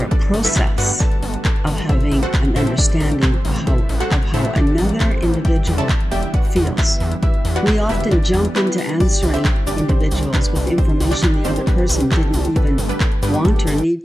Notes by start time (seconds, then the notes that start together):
Already playing: D3 G3 A3 B3
0.00 closed hi-hat
0.11 D4 F#4 A4 B4 D5, kick, closed hi-hat
0.23 closed hi-hat
0.34 G1, open hi-hat
0.44 E4 A4 B4 E5, clap, closed hi-hat
0.56 kick, clap, closed hi-hat
0.67 closed hi-hat
0.78 G2 F#4 B4 D5 F#5, open hi-hat
0.89 closed hi-hat
1.00 A4 B4 D5 A5, kick, clap, closed hi-hat
1.11 closed hi-hat
1.23 G1, open hi-hat
1.34 closed hi-hat
1.45 A4 B4 D5 A5, kick, clap, closed hi-hat
1.56 closed hi-hat
1.67 G1, open hi-hat
1.78 closed hi-hat
1.89 E3 G3 A3 C4 E4 G4 A4 C5 E5, kick, closed hi-hat
2.00 closed hi-hat
2.12 A1, open hi-hat
2.23 F#4 A4 C5 F#5, closed hi-hat
2.34 kick, clap, closed hi-hat
2.45 closed hi-hat
2.56 A2 E4 A4 C5 E5, open hi-hat
2.67 closed hi-hat
2.78 D4 G4 A4 D5, kick, closed hi-hat
2.89 closed hi-hat
3.00 A1, open hi-hat
3.12 closed hi-hat
3.23 C4 G4 A4 C5, kick, clap, closed hi-hat
3.34 closed hi-hat
3.45 A1, open hi-hat
3.56 closed hi-hat
3.67 E4 A4 C5 E5 F#5, kick, closed hi-hat
3.78 closed hi-hat
3.89 A1, open hi-hat
4.00 F#4 A4 C5 F#5, clap, closed hi-hat
4.12 kick, clap, closed hi-hat
4.23 closed hi-hat
4.34 A2 E4 A4 C5 E5, open hi-hat
4.45 closed hi-hat
4.56 D4 G4 A4 D5, kick, clap, closed hi-hat
4.67 closed hi-hat
4.78 A1, open hi-hat
4.89 closed hi-hat
5.00 C4 G4 A4 C5, kick, clap, closed hi-hat
5.11 closed hi-hat
5.22 A1, open hi-hat
5.34 closed hi-hat
5.45 D3 B3 E4 G4 D5 E5 G5, kick, closed hi-hat
5.56 closed hi-hat
5.67 E2, open hi-hat
5.78 A4 D5 E5 A5, closed hi-hat
5.89 kick, clap, closed hi-hat
6.00 closed hi-hat
6.11 E1 G4 D5 E5 G5, open hi-hat
6.23 closed hi-hat
6.34 F#4 B4 D5 F#5, kick, closed hi-hat
6.45 closed hi-hat
6.56 E2, open hi-hat
6.67 closed hi-hat
6.78 E4 G4 B4 E5, kick, clap, closed hi-hat
6.89 closed hi-hat
7.00 E2, open hi-hat
7.12 closed hi-hat
7.23 D4 E4 G4 B4 E5, kick, closed hi-hat
7.34 closed hi-hat
7.45 E2, open hi-hat
7.56 F#4 B4 D5 F#5, clap, closed hi-hat
7.67 kick, clap, closed hi-hat
7.78 closed hi-hat
7.89 E1 E4 G4 B4 E5, open hi-hat
8.00 closed hi-hat
8.11 D4 G4 B4 D5, kick, clap, closed hi-hat
8.23 closed hi-hat
8.34 E2, open hi-hat
8.45 closed hi-hat
8.56 B3 E4 G4 B4, clap, closed hi-hat
8.67 closed hi-hat
8.78 open hi-hat
8.89 closed hi-hat
9.00 C3 D4 G4 D5, kick, closed hi-hat, crash, shaker
9.12 closed hi-hat
9.23 C2, open hi-hat, shaker
9.34 E4 G4 C5 E5, closed hi-hat, shaker
9.45 kick, clap, closed hi-hat, shaker
9.56 closed hi-hat
9.67 G1 D4 G4 D5, open hi-hat, shaker
9.77 closed hi-hat, shaker
9.89 C4 D4 G4 C5, kick, closed hi-hat, shaker
10.01 closed hi-hat
10.11 C2, open hi-hat, shaker
10.23 closed hi-hat, shaker
10.33 B3 D4 G4 B4, kick, clap, closed hi-hat, shaker
10.45 closed hi-hat
10.56 C2, open hi-hat, shaker
10.67 closed hi-hat, shaker
10.78 C4 D4 G4 C5, kick, closed hi-hat, shaker
10.89 closed hi-hat
11.00 C2 G4, open hi-hat, shaker
11.11 D4 G4 D5, clap, closed hi-hat, shaker
11.23 kick, clap, closed hi-hat, shaker
11.34 closed hi-hat
11.45 G1 C4 D4 G4 C5, open hi-hat, shaker
11.56 closed hi-hat, shaker
11.67 B3 D4 G4 B4, kick, clap, closed hi-hat, shaker
11.78 closed hi-hat
11.89 C2, open hi-hat, shaker
12.00 closed hi-hat, shaker
12.11 A3 C4 D4 A4, kick, clap, closed hi-hat, shaker
12.23 closed hi-hat
12.33 C2, open hi-hat, shaker
12.44 closed hi-hat, shaker
12.56 G3 A3 B3 D4 G4 A4 B4, kick, closed hi-hat, shaker
12.67 closed hi-hat
12.78 G1, open hi-hat, shaker
12.89 B3 D4 G4 B4, closed hi-hat, shaker
13.00 kick, clap, closed hi-hat, shaker
13.12 closed hi-hat
13.22 G2 B3 D4 G4 B4, open hi-hat, shaker
13.34 closed hi-hat, shaker
13.45 A3 B3 D4 A4, kick, closed hi-hat, shaker
13.56 closed hi-hat
13.67 G1, open hi-hat, shaker
13.78 closed hi-hat, shaker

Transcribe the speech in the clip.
a process of having an understanding of how, of how another individual feels. We often jump into answering individuals with information the other person didn't even want or need